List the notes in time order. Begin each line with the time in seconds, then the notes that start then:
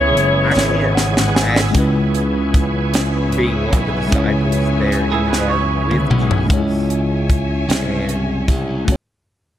Already playing: C#2 C#3 E3 G#3 B3 C#4 E4 G#4 B4 C#5
0.16 F#1, closed hi-hat
0.56 G#1, snare
0.95 F#5 G#5, snare
1.17 F#5, snare
1.35 E5 G#5, snare
1.56 snare
1.71 C#2 C#3 G#3 C#4 C#5, kick, closed hi-hat
1.75 E3 B3 C#4 E4 G#4 B4 E5 G#5
2.14 closed hi-hat
2.54 kick, closed hi-hat
2.94 snare, closed hi-hat
3.32 closed hi-hat
3.72 B1, kick, closed hi-hat
4.08 C#3 G#3 C#4, closed hi-hat
4.12 C#2 E4 C#5, kick
4.52 closed hi-hat
4.92 closed hi-hat
5.12 E4 G#4
5.30 G#4 B4, snare
5.50 C#5
5.91 mid tom
6.10 B1, mid tom
6.31 floor tom
6.46 C#3 G#3 C#4
6.50 C#2 D#4 G#4 C#5 E5 G#5, kick, closed hi-hat
6.58 E4
6.90 closed hi-hat
7.30 kick, closed hi-hat
7.68 C2, snare, closed hi-hat
8.09 closed hi-hat
8.48 C2, kick, closed hi-hat
8.85 C#2 C#3 A3 C#4 A4 C#5 F#5 A5, kick, closed hi-hat
8.90 F#4 C#5